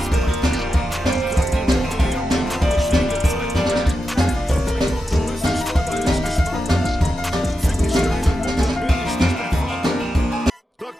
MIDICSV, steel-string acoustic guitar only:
0, 0, Header, 1, 2, 480
1, 0, Start_track
1, 0, Key_signature, -2, "major"
1, 0, Tempo, 313643
1, 170, Time_signature, 4, 2, 24, 8
1, 16068, End_track
2, 0, Start_track
2, 0, Title_t, "Steel-string acoustic guitar"
2, 0, Program_c, 0, 25
2, 0, Note_on_c, 0, 62, 52
2, 0, Note_on_c, 0, 65, 61
2, 161, Note_off_c, 0, 65, 0
2, 178, Note_off_c, 0, 62, 0
2, 178, Note_on_c, 0, 46, 90
2, 642, Note_on_c, 0, 53, 90
2, 659, Note_on_c, 0, 58, 87
2, 669, Note_on_c, 0, 62, 91
2, 680, Note_on_c, 0, 65, 97
2, 862, Note_off_c, 0, 65, 0
2, 875, Note_off_c, 0, 53, 0
2, 881, Note_on_c, 0, 65, 59
2, 884, Note_off_c, 0, 58, 0
2, 889, Note_off_c, 0, 62, 0
2, 914, Note_on_c, 0, 62, 45
2, 1084, Note_off_c, 0, 46, 0
2, 1115, Note_off_c, 0, 65, 0
2, 1130, Note_on_c, 0, 45, 88
2, 1131, Note_off_c, 0, 62, 0
2, 1585, Note_off_c, 0, 45, 0
2, 1615, Note_on_c, 0, 43, 86
2, 2067, Note_off_c, 0, 43, 0
2, 2097, Note_on_c, 0, 41, 88
2, 2570, Note_on_c, 0, 51, 86
2, 2579, Note_on_c, 0, 57, 87
2, 2595, Note_on_c, 0, 60, 91
2, 2606, Note_on_c, 0, 65, 98
2, 2791, Note_off_c, 0, 65, 0
2, 2798, Note_off_c, 0, 51, 0
2, 2803, Note_off_c, 0, 57, 0
2, 2809, Note_on_c, 0, 65, 56
2, 2811, Note_off_c, 0, 60, 0
2, 2846, Note_on_c, 0, 60, 47
2, 3003, Note_off_c, 0, 41, 0
2, 3038, Note_off_c, 0, 65, 0
2, 3056, Note_off_c, 0, 60, 0
2, 3056, Note_on_c, 0, 48, 91
2, 3522, Note_on_c, 0, 51, 86
2, 3537, Note_on_c, 0, 57, 79
2, 3551, Note_on_c, 0, 60, 90
2, 3556, Note_on_c, 0, 65, 102
2, 3743, Note_off_c, 0, 65, 0
2, 3754, Note_off_c, 0, 51, 0
2, 3761, Note_on_c, 0, 65, 60
2, 3762, Note_off_c, 0, 57, 0
2, 3768, Note_off_c, 0, 60, 0
2, 3800, Note_on_c, 0, 60, 50
2, 3962, Note_off_c, 0, 48, 0
2, 3994, Note_off_c, 0, 65, 0
2, 4006, Note_on_c, 0, 46, 92
2, 4013, Note_off_c, 0, 60, 0
2, 4476, Note_on_c, 0, 53, 81
2, 4492, Note_on_c, 0, 58, 86
2, 4504, Note_on_c, 0, 62, 91
2, 4515, Note_on_c, 0, 65, 93
2, 4697, Note_off_c, 0, 65, 0
2, 4710, Note_off_c, 0, 53, 0
2, 4715, Note_on_c, 0, 65, 57
2, 4719, Note_off_c, 0, 58, 0
2, 4725, Note_off_c, 0, 62, 0
2, 4748, Note_on_c, 0, 62, 47
2, 4917, Note_off_c, 0, 46, 0
2, 4950, Note_off_c, 0, 65, 0
2, 4958, Note_on_c, 0, 41, 91
2, 4966, Note_off_c, 0, 62, 0
2, 5428, Note_on_c, 0, 53, 80
2, 5443, Note_on_c, 0, 58, 85
2, 5451, Note_on_c, 0, 62, 95
2, 5464, Note_on_c, 0, 65, 98
2, 5650, Note_off_c, 0, 65, 0
2, 5666, Note_off_c, 0, 53, 0
2, 5669, Note_on_c, 0, 65, 58
2, 5674, Note_off_c, 0, 58, 0
2, 5678, Note_off_c, 0, 62, 0
2, 5705, Note_on_c, 0, 62, 50
2, 5872, Note_off_c, 0, 41, 0
2, 5907, Note_off_c, 0, 65, 0
2, 5917, Note_on_c, 0, 46, 83
2, 5925, Note_off_c, 0, 62, 0
2, 6388, Note_on_c, 0, 53, 85
2, 6406, Note_on_c, 0, 58, 90
2, 6414, Note_on_c, 0, 62, 89
2, 6424, Note_on_c, 0, 65, 91
2, 6611, Note_off_c, 0, 65, 0
2, 6626, Note_off_c, 0, 53, 0
2, 6630, Note_on_c, 0, 65, 60
2, 6635, Note_off_c, 0, 58, 0
2, 6639, Note_off_c, 0, 62, 0
2, 6672, Note_on_c, 0, 62, 47
2, 6832, Note_off_c, 0, 46, 0
2, 6867, Note_off_c, 0, 65, 0
2, 6879, Note_on_c, 0, 48, 92
2, 6888, Note_off_c, 0, 62, 0
2, 7337, Note_off_c, 0, 48, 0
2, 7355, Note_on_c, 0, 50, 86
2, 7815, Note_off_c, 0, 50, 0
2, 7842, Note_on_c, 0, 51, 90
2, 8298, Note_off_c, 0, 51, 0
2, 8316, Note_on_c, 0, 51, 86
2, 8327, Note_on_c, 0, 58, 88
2, 8341, Note_on_c, 0, 63, 89
2, 8349, Note_on_c, 0, 67, 100
2, 8539, Note_off_c, 0, 67, 0
2, 8550, Note_off_c, 0, 51, 0
2, 8555, Note_off_c, 0, 58, 0
2, 8557, Note_on_c, 0, 67, 57
2, 8562, Note_off_c, 0, 63, 0
2, 8588, Note_on_c, 0, 63, 44
2, 8790, Note_off_c, 0, 67, 0
2, 8806, Note_off_c, 0, 63, 0
2, 8808, Note_on_c, 0, 46, 93
2, 9275, Note_on_c, 0, 51, 89
2, 9291, Note_on_c, 0, 58, 87
2, 9296, Note_on_c, 0, 63, 91
2, 9310, Note_on_c, 0, 67, 94
2, 9502, Note_off_c, 0, 67, 0
2, 9509, Note_off_c, 0, 51, 0
2, 9517, Note_off_c, 0, 58, 0
2, 9520, Note_off_c, 0, 63, 0
2, 9521, Note_on_c, 0, 67, 59
2, 9558, Note_on_c, 0, 63, 47
2, 9718, Note_off_c, 0, 46, 0
2, 9752, Note_off_c, 0, 67, 0
2, 9768, Note_on_c, 0, 46, 87
2, 9771, Note_off_c, 0, 63, 0
2, 10242, Note_on_c, 0, 53, 83
2, 10249, Note_on_c, 0, 58, 84
2, 10263, Note_on_c, 0, 62, 95
2, 10273, Note_on_c, 0, 65, 105
2, 10468, Note_off_c, 0, 65, 0
2, 10473, Note_off_c, 0, 53, 0
2, 10477, Note_off_c, 0, 58, 0
2, 10483, Note_off_c, 0, 62, 0
2, 10486, Note_on_c, 0, 65, 57
2, 10523, Note_on_c, 0, 62, 47
2, 10677, Note_off_c, 0, 46, 0
2, 10715, Note_off_c, 0, 65, 0
2, 10729, Note_on_c, 0, 41, 92
2, 10733, Note_off_c, 0, 62, 0
2, 11197, Note_on_c, 0, 53, 84
2, 11210, Note_on_c, 0, 58, 86
2, 11220, Note_on_c, 0, 62, 81
2, 11228, Note_on_c, 0, 65, 94
2, 11414, Note_off_c, 0, 65, 0
2, 11431, Note_off_c, 0, 53, 0
2, 11432, Note_on_c, 0, 65, 57
2, 11437, Note_off_c, 0, 58, 0
2, 11442, Note_off_c, 0, 62, 0
2, 11464, Note_on_c, 0, 62, 53
2, 11638, Note_off_c, 0, 41, 0
2, 11668, Note_off_c, 0, 65, 0
2, 11674, Note_on_c, 0, 41, 92
2, 11684, Note_off_c, 0, 62, 0
2, 12151, Note_on_c, 0, 51, 86
2, 12167, Note_on_c, 0, 57, 85
2, 12177, Note_on_c, 0, 60, 95
2, 12188, Note_on_c, 0, 65, 101
2, 12371, Note_off_c, 0, 65, 0
2, 12388, Note_off_c, 0, 51, 0
2, 12389, Note_on_c, 0, 65, 62
2, 12396, Note_off_c, 0, 57, 0
2, 12401, Note_off_c, 0, 60, 0
2, 12427, Note_on_c, 0, 60, 46
2, 12591, Note_off_c, 0, 41, 0
2, 12627, Note_off_c, 0, 65, 0
2, 12639, Note_on_c, 0, 48, 90
2, 12646, Note_off_c, 0, 60, 0
2, 13112, Note_on_c, 0, 51, 83
2, 13121, Note_on_c, 0, 57, 81
2, 13135, Note_on_c, 0, 60, 89
2, 13146, Note_on_c, 0, 65, 90
2, 13339, Note_off_c, 0, 65, 0
2, 13349, Note_off_c, 0, 51, 0
2, 13354, Note_off_c, 0, 57, 0
2, 13357, Note_on_c, 0, 65, 62
2, 13360, Note_off_c, 0, 60, 0
2, 13389, Note_on_c, 0, 60, 50
2, 13554, Note_off_c, 0, 48, 0
2, 13592, Note_off_c, 0, 65, 0
2, 13601, Note_on_c, 0, 46, 89
2, 13608, Note_off_c, 0, 60, 0
2, 14072, Note_on_c, 0, 53, 84
2, 14089, Note_on_c, 0, 58, 91
2, 14100, Note_on_c, 0, 62, 89
2, 14109, Note_on_c, 0, 65, 100
2, 14307, Note_off_c, 0, 65, 0
2, 14309, Note_off_c, 0, 53, 0
2, 14318, Note_off_c, 0, 58, 0
2, 14323, Note_off_c, 0, 62, 0
2, 14325, Note_on_c, 0, 65, 57
2, 14355, Note_on_c, 0, 62, 45
2, 14516, Note_off_c, 0, 46, 0
2, 14556, Note_off_c, 0, 65, 0
2, 14571, Note_off_c, 0, 62, 0
2, 14580, Note_on_c, 0, 41, 91
2, 15046, Note_on_c, 0, 53, 86
2, 15061, Note_on_c, 0, 58, 94
2, 15070, Note_on_c, 0, 62, 90
2, 15081, Note_on_c, 0, 65, 86
2, 15274, Note_off_c, 0, 65, 0
2, 15277, Note_off_c, 0, 53, 0
2, 15285, Note_off_c, 0, 58, 0
2, 15289, Note_off_c, 0, 62, 0
2, 15292, Note_on_c, 0, 65, 66
2, 15331, Note_on_c, 0, 62, 49
2, 15486, Note_off_c, 0, 41, 0
2, 15520, Note_off_c, 0, 65, 0
2, 15530, Note_on_c, 0, 46, 89
2, 15540, Note_off_c, 0, 62, 0
2, 16006, Note_on_c, 0, 53, 91
2, 16068, Note_off_c, 0, 46, 0
2, 16068, Note_off_c, 0, 53, 0
2, 16068, End_track
0, 0, End_of_file